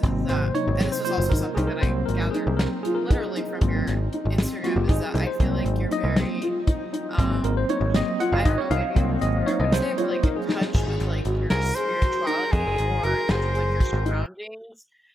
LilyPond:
<<
  \new Staff \with { instrumentName = "Soprano saxophone" } { \time 7/8 \key aes \mixolydian \tempo 4 = 118 r2. r8 | r2. r8 | r2. r8 | r2. r8 |
r2. r8 | r2. r8 | r4. bes'8 c''4 bes'8 | aes'4 bes'8 c''4. r8 | }
  \new Staff \with { instrumentName = "Tine electric piano" } { \time 7/8 \key aes \mixolydian r8 c''8 des''8. c''16 c''8 bes'8 aes'16 bes'16 | c''8 bes'8 aes'8 bes'8 aes'16 bes'16 aes'4~ | aes'8 r4. ges'16 g'16 aes'8. c''16~ | c''4 ees''8 r2 |
r8 bes'16 c''16 des''8 ees''8 ges''16 f''16 ees''16 des''16 f''8~ | f''8 ees''8 des''16 ees''16 c''8 des''16 c''16 bes'16 aes'8. | r2. r8 | r2. r8 | }
  \new Staff \with { instrumentName = "Tine electric piano" } { \time 7/8 \key aes \mixolydian <c ges bes>2.~ <c ges bes>8 | <ges bes c'>2.~ <ges bes c'>8 | <ges bes c'>8 r4. <ges bes c'>8 r4 | <ges bes c'>4. <ges bes c'>8 r4. |
<ges bes c'>4. <ges bes c'>8 r4. | <ges bes c'>2.~ <ges bes c'>8 | r2. r8 | r2. r8 | }
  \new Staff \with { instrumentName = "Grand piano" } { \time 7/8 \key aes \mixolydian c'4 ees'8 c'8 f'8 ees'8 ees'8 | c'4 ees'8 c'8 f'8 ees'8 ees'8 | c'4 ees'8 c'8 f'8 ees'8 ees'8 | c'4 ees'8 c'8 f'8 ees'8 ees'8 |
c'4 ees'8 c'8 f'8 ees'8 ees'8 | c'4 ees'8 c'8 f'8 ees'8 ees'8 | aes'4 ges'8 aes'8 aes'8 ges'8 ees'8 | aes'4 ges'8 aes'8 aes'8 ges'8 ees'8 | }
  \new Staff \with { instrumentName = "Picked electric bass" } { \clef bass \time 7/8 \key aes \mixolydian aes,,8 aes,,8 r16 aes,,8 r8 ges,,16 aes,,16 r16 c,16 r16 | c,8 aes,,8 r16 c,8 r4. r16 | aes,,8 aes,,8 r16 aes,,8 r8 ges,,16 aes,,16 r16 c,16 r16 | c,8 aes,,8 r16 c,8 r4. r16 |
aes,,8 aes,,8 r16 aes,,8 r8 ges,,16 aes,,16 r16 c,16 r16 | c,8 aes,,8 r16 c,8 r4. r16 | aes,,16 aes,,16 aes,,8 aes,,8 c,8 r4. | f,16 ges,,16 aes,,8 ges,,16 r16 ges,,4~ ges,,16 aes,,8. | }
  \new DrumStaff \with { instrumentName = "Drums" } \drummode { \time 7/8 <hh bd>8 <hh sn>8 hh8 <hh sn>8 hh8 <hh bd>8 hh8 | <hh bd>8 hh8 hh8 <hh sn>8 hh8 <hh bd>8 hh8 | <hh bd>8 <hh sn>8 hh8 <hh sn>8 <hh sn>8 <hh bd sn>8 hh8 | <hh bd>8 hh8 hh8 <hh sn>8 hh8 <hh bd>8 hh8 |
<hh bd>8 hh8 hh8 <hh sn>8 hh8 <hh bd>8 hh8 | <hh bd>8 hh8 hh8 <hh sn>8 hh8 <hh bd>8 sn16 sn16 | <cymc bd>8 <hh sn>8 hh8 <hh sn>8 hh8 <hh bd sn>8 hh8 | <hh bd>8 hh8 hh8 <hh sn>8 hh8 <hh bd>8 hh8 | }
>>